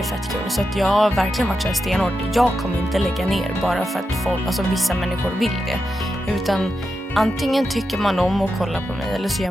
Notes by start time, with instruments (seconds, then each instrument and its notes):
Already playing: picked electric bass B1, clean electric guitar B2 B3 D#4, transistor combo organ D#4 G#4 B4
0.02 steel-string acoustic guitar G#3 B3 D#4
0.29 steel-string acoustic guitar B2 D#3 G#3 B3 D#4, cajon slap
0.56 picked electric bass B1, steel-string acoustic guitar G#3 B3 D#4, cajon bass
0.84 steel-string acoustic guitar D#3 G#3 B3 D#4
1.11 picked electric bass B1, steel-string acoustic guitar G#3 B3 D#4, cajon bass
1.38 picked electric bass C#2, steel-string acoustic guitar B2 D#3 G#3 B3 D#4, cajon slap
1.65 picked electric bass G#1, steel-string acoustic guitar G#3 B3 D#4, cajon bass
1.90 picked electric bass A1, steel-string acoustic guitar A2 E3 A3 C#4 E4, transistor combo organ E4 A4 C#5, cajon bass
2.19 picked electric bass A1, steel-string acoustic guitar A3 C#4 E4
2.46 steel-string acoustic guitar A2 E3 A3 C#4 E4, cajon slap
2.72 picked electric bass C#2, steel-string acoustic guitar A3 C#4 E4, cajon bass
3.00 steel-string acoustic guitar E3 A3 C#4 E4, cajon bass
3.27 picked electric bass A1, steel-string acoustic guitar A3 C#4 E4, cajon bass
3.55 steel-string acoustic guitar A2 E3 A3 C#4 E4, cajon slap
3.82 steel-string acoustic guitar A3 C#4 E4
4.09 picked electric bass B1, steel-string acoustic guitar B2 D#3 F#3 B3 D#4, transistor combo organ D#4 F#4 B4, cajon bass
4.37 steel-string acoustic guitar F#3 B3 D#4
4.64 steel-string acoustic guitar B2 D#3 F#3 B3 D#4, cajon slap
4.91 picked electric bass B1, steel-string acoustic guitar F#3 B3 D#4, cajon bass
5.18 steel-string acoustic guitar D#3 F#3 B3 D#4, cajon bass, cajon slap
5.45 picked electric bass B1, steel-string acoustic guitar F#3 B3 D#4, cajon slap
5.60 cajon slap
5.73 picked electric bass C#2, steel-string acoustic guitar B2 D#3 F#3 B3 D#4, cajon slap
6.00 picked electric bass E1, steel-string acoustic guitar F#3 B3 D#4, cajon slap
6.14 cajon slap
6.28 picked electric bass F#1, steel-string acoustic guitar F#3 G#3 C#4 F#4 A#4, cajon bass
6.55 steel-string acoustic guitar C#4 F#4 A#4, cajon slap
6.69 picked electric bass E1
6.82 steel-string acoustic guitar G#3 C#4 F#4 A#4, cajon slap
7.09 picked electric bass F#1, steel-string acoustic guitar C#4 F#4 A#4, cajon bass
7.36 steel-string acoustic guitar F#3 G#3 C#4 F#4 A#4, cajon bass, cajon slap
7.64 picked electric bass F#1, steel-string acoustic guitar C#4 F#4 A#4, cajon bass
7.92 steel-string acoustic guitar G#3 C#4 F#4 A#4, cajon slap
8.19 picked electric bass G#1, clean electric guitar G#2, steel-string acoustic guitar F#3 B3 F#4, cajon bass
8.46 picked electric bass G#1, steel-string acoustic guitar G#2 D#3 F#3 B3 F#4
8.74 steel-string acoustic guitar F#3 B3 F#4, cajon bass
8.89 picked electric bass B1
9.01 steel-string acoustic guitar D#3 F#3 B3 F#4, clean electric guitar B4, cajon slap
9.29 picked electric bass G#1, steel-string acoustic guitar F#3 B3 F#4, clean electric guitar D#4, cajon bass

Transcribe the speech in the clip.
är fett kul. Så att jag har verkligen varit så här stenhård. Jag kommer inte lägga ner bara för att folk, alltså vissa människor vill det. Utan antingen tycker man om att kolla på mig eller så gör